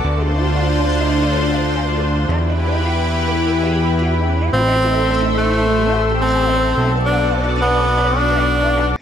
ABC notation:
X:1
M:4/4
L:1/8
Q:1/4=107
K:Am
V:1 name="Analog synth pad"
[D,DFc]8 | [E,EGB]8 | [A,Ace]8 | [B,^Fd]8 |]
V:2 name="Tenor saxophone"
z8 | z8 | C3 A,3 C2- | C D z B,2 D3 |]
V:3 name="Analog synth bass" clef=bass
D,,8 | E,,8 | A,,,8 | B,,,8 |]